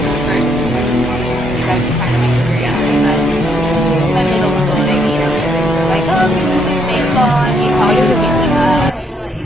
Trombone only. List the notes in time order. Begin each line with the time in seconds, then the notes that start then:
0.01 D3
0.69 B2
2.77 D3
3.42 E3
4.09 F#3
4.77 D3
5.42 E3
6.11 F#3
7.48 F#4
8.13 E4
8.47 D4
8.79 C#4